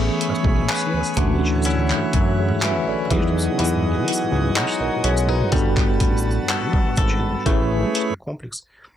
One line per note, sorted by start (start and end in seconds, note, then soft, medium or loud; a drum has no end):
0.00 0.98 E3 medium
0.00 0.98 A3 medium
0.00 1.27 A3 medium
0.00 0.98 B3 medium
0.00 0.99 C#4 medium
0.00 0.99 G#4 medium
0.00 1.16 G#4 medium
0.00 0.69 A4 medium
0.00 3.07 C#5 medium
0.00 1.16 B5 medium
0.21 closed hi-hat medium
0.44 0.63 B1 medium
0.44 kick medium
0.68 1.27 C#4 medium
0.68 1.27 G#4 medium
0.68 1.27 B4 medium
0.68 clap loud
0.68 closed hi-hat medium
0.93 1.03 D2 soft
1.17 1.93 D2 medium
1.17 3.10 D3 medium
1.17 2.72 E3 medium
1.17 2.72 A3 medium
1.17 2.72 C#4 medium
1.17 2.73 D4 medium
1.17 3.09 E4 medium
1.17 2.73 F#4 medium
1.17 3.09 F#5 medium
1.17 kick loud
1.17 closed hi-hat medium
1.65 2.61 F#3 medium
1.65 2.61 C#4 medium
1.65 2.63 E4 medium
1.65 closed hi-hat medium
1.90 clap medium
2.13 2.52 F#2 medium
2.13 kick medium
2.13 closed hi-hat medium
2.39 2.62 G#4 medium
2.39 2.62 C#5 medium
2.62 3.62 F#3 medium
2.62 3.20 C#4 medium
2.62 4.57 E4 medium
2.62 2.86 B4 medium
2.62 2.86 E5 medium
2.62 clap loud
2.62 closed hi-hat medium
2.88 3.33 A4 medium
2.88 3.33 D5 medium
3.10 3.48 E2 loud
3.10 3.58 E3 medium
3.10 4.65 F#3 medium
3.10 4.66 B3 medium
3.10 4.66 D#4 medium
3.10 4.66 E4 medium
3.10 7.42 F#4 medium
3.10 4.08 G#4 medium
3.10 5.50 D#5 medium
3.10 5.50 G#5 medium
3.10 kick loud
3.10 closed hi-hat medium
3.59 3.97 E2 loud
3.59 5.62 E3 medium
3.59 closed hi-hat medium
4.08 closed hi-hat medium
4.32 4.51 C#2 medium
4.55 5.52 G#3 medium
4.55 5.04 D#4 medium
4.55 5.63 F#4 medium
4.55 4.79 C#5 medium
4.55 4.79 F#5 medium
4.55 clap loud
4.55 closed hi-hat medium
4.80 4.90 B1 soft
4.80 5.04 A#4 medium
4.80 5.03 D#5 medium
5.04 5.42 B1 medium
5.04 5.28 C#4 medium
5.04 5.28 G#4 medium
5.04 5.28 C#5 medium
5.04 closed hi-hat medium
5.28 5.62 D#4 soft
5.28 5.53 F#4 medium
5.28 5.75 B4 medium
5.52 6.02 G1 medium
5.52 7.46 G3 medium
5.52 6.79 G3 medium
5.52 6.79 B3 medium
5.52 6.79 D4 medium
5.52 6.79 F#4 medium
5.52 6.80 A4 medium
5.52 7.44 B4 medium
5.52 7.44 A5 medium
5.52 kick loud
5.52 closed hi-hat medium
5.77 kick medium
5.77 clap medium
6.00 6.39 A1 medium
6.00 kick medium
6.00 closed hi-hat medium
6.49 7.56 B3 medium
6.49 7.56 F#4 medium
6.49 6.97 A4 medium
6.49 clap loud
6.49 closed hi-hat medium
6.73 kick medium
6.97 7.35 G#1 medium
6.97 8.14 A4 medium
6.97 kick medium
6.97 closed hi-hat medium
7.46 7.84 A1 loud
7.46 8.14 A3 medium
7.46 8.14 C#4 medium
7.46 8.14 E4 medium
7.46 8.14 G#4 medium
7.46 8.14 B4 medium
7.46 8.14 C#5 medium
7.46 8.14 B5 medium
7.46 kick loud
7.46 closed hi-hat medium
7.95 closed hi-hat medium